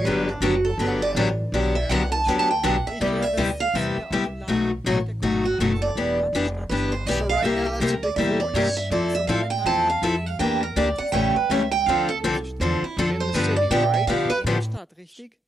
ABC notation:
X:1
M:4/4
L:1/16
Q:"Swing" 1/4=162
K:G
V:1 name="Steel-string acoustic guitar"
B2 D2 F2 A2 B2 d2 z4 | d2 e2 f2 a2 (3g2 a2 g2 f2 e2 | [K:C] d2 e2 _e2 f2 =e8 | z8 z2 ^F2 A2 d2- |
d2 z6 B2 c2 d2 f2 | e2 G2 _B2 d2 e2 d2 _d2 e2 | d2 e2 f2 g2 a2 f2 e2 f2 | g2 _B2 d2 ^f2 g2 =B2 e2 g2 |
f2 A2 z4 c2 E2 A2 c2 | B2 d2 g2 e2 f2 B2 z4 |]
V:2 name="Steel-string acoustic guitar"
[D,F,B,DG]2 z2 [D,F,B,DG] z3 [D,F,B,DG]2 z2 [D,F,B,DG] z3 | [D,F,B,DG]2 z2 [D,F,B,DG] z3 [D,F,B,DG]2 z2 [D,F,B,DG] z3 | [K:C] [C,G,B,EG]2 z2 [C,G,B,EG] z3 [C,G,B,EG]2 z2 [C,G,B,EG] z3 | [B,,^F,A,^D^F]2 z2 [B,,F,A,DF] z3 [B,,F,A,DF]2 z2 [B,,F,A,DF] z3 |
[E,B,DG]2 z2 [E,B,DG] z3 [E,B,DG]2 z2 [E,B,DG] z3 | [C,G,_B,EG]2 z2 [C,G,B,EG] z3 [C,G,B,EG]2 z2 [C,G,B,EG] z3 | [F,CEA]2 z2 [F,CEA] z3 [F,CEA]2 z2 [F,CEA] z3 | [E,_B,DG]2 z2 [E,B,DG] z3 [^C,E,A,^CG]2 z2 [C,E,A,CG] z3 |
[D,F,CDA]2 z2 [D,F,CDA] z3 [D,F,CDA]2 z2 [D,F,CDA] z3 | [D,F,B,DG]2 z2 [D,F,B,DG] z3 [D,F,B,DG]2 z2 [D,F,B,DG] z3 |]
V:3 name="Upright bass" clef=bass
G,,,4 F,,,4 G,,,4 A,,,4 | B,,,4 C,,4 D,,4 B,,,2 z2 | [K:C] C,,4 D,,4 E,,2 z2 C,,4 | B,,,4 A,,,4 _A,,,4 ^F,,,4 |
E,,,4 F,,,4 G,,,4 B,,,4 | C,,4 D,,4 E,,4 G,,4 | F,,4 A,,4 E,,4 F,,4 | E,,4 D,,2 z2 A,,,2 z2 ^C,,4 |
D,,4 C,,4 E,,2 z2 F,,4 | G,,4 _B,,4 =B,,2 z2 A,,4 |]